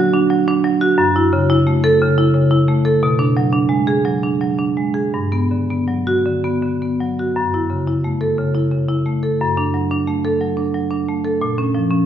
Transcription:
Already playing: F#3
0.14 D4
0.30 F#3
0.48 D4
0.64 F#3
0.81 F#4
0.98 F#2
1.16 E4
1.33 C#3
1.50 E4
1.67 A3
1.84 A4
2.02 C#3
2.18 E4
2.35 C#3
2.51 E4
2.68 A3
2.85 A4
3.03 B2
3.19 D4
3.37 F#3
3.53 D4
3.69 G#3
3.87 G#4
4.05 F#3
4.23 D4
4.41 F#3
4.59 D4
4.77 G#3
4.94 G#4
5.14 G2
5.32 B3
5.51 D3
5.70 B3
5.88 F#3
6.07 F#4
6.26 D3
6.44 B3
6.63 D3
6.82 B3
7.01 F#3
7.19 F#4
7.36 F#2
7.54 E4
7.70 C#3
7.87 E4
8.04 A3
8.21 A4
8.38 C#3
8.55 E4
8.71 C#3
8.89 E4
9.06 A3
9.23 A4
9.41 F#2
9.57 D4
9.74 F#3
9.91 D4
10.08 A3
10.25 A4
10.41 F#3
10.57 D4
10.74 F#3
10.91 D4
11.08 A3
11.25 A4
11.41 A#2
11.58 C#4
11.75 F3
11.91 C#4

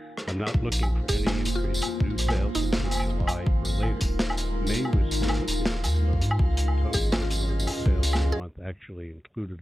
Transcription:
Already playing: D#4 A#4 F5
0.17 cross-stick
0.28 cross-stick
0.47 cross-stick
0.54 A#1 A#3 F4 C5, kick
0.72 closed hi-hat, tambourine
0.83 low woodblock
1.08 F1 G#4, kick, closed hi-hat, tambourine
1.27 snare, low woodblock
1.45 closed hi-hat, tambourine
1.55 F4
1.74 tambourine
1.82 closed hi-hat, low woodblock
2.00 A#1, kick
2.18 closed hi-hat, tambourine
2.28 snare, low woodblock
2.55 F1 D#4, closed hi-hat, tambourine
2.73 snare
2.84 low woodblock
2.86 low woodblock
2.88 low woodblock
2.90 closed hi-hat, tambourine, low woodblock
2.92 low woodblock
2.95 low woodblock
2.97 low woodblock
3.00 low woodblock
3.20 kick
3.27 closed hi-hat, low woodblock
3.46 G#1 G#3 D#4 A#4, kick
3.65 tambourine
3.83 low woodblock
4.01 D#1, kick, closed hi-hat, tambourine
4.19 snare
4.30 low woodblock
4.37 closed hi-hat, tambourine
4.67 tambourine
4.74 closed hi-hat
4.85 low woodblock
4.93 G#1, kick
5.11 closed hi-hat, tambourine
5.14 tambourine
5.17 tambourine
5.19 snare, tambourine
5.27 snare, low woodblock
5.33 snare
5.48 D#1, closed hi-hat, tambourine
5.66 snare
5.84 D#2, closed hi-hat, tambourine, low woodblock
6.13 kick
6.20 G#2, closed hi-hat
6.31 low woodblock
6.38 C#2 C#4 G#4 D#5, kick
6.57 closed hi-hat
6.68 low woodblock
6.93 G#1 G#4, kick, closed hi-hat, tambourine
7.12 F4, snare, low woodblock
7.22 F4
7.30 closed hi-hat, tambourine
7.60 tambourine
7.67 closed hi-hat, low woodblock
7.71 closed hi-hat
7.73 closed hi-hat
7.78 closed hi-hat
7.79 closed hi-hat
7.83 C#2, kick, closed hi-hat
8.03 closed hi-hat, tambourine
8.13 snare, low woodblock
8.32 G#4

